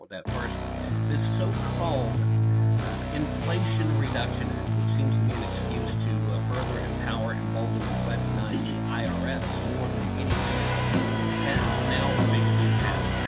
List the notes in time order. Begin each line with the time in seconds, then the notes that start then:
0.27 B0 B1
0.89 A1 A2
1.51 B0 B1
2.15 A1 A2
2.77 B0 B1
3.41 A1 A2
4.03 B0 B1
4.67 A1 A2
5.29 B0 B1
5.91 A1 A2
6.53 B0 B1
7.17 A1 A2
7.79 B0 B1
8.41 A1 A2
9.04 F1 F2
9.40 B0 B1
10.04 F#1 F#2
10.30 B0 B1 B3 F#4 B4, kick, crash
10.66 crash
10.92 A1 A2, snare, crash
11.29 crash
11.54 B0 B1, kick, crash
11.91 crash
12.17 A1 A2, snare, crash
12.53 crash
12.78 B0 B1, kick, crash
13.16 crash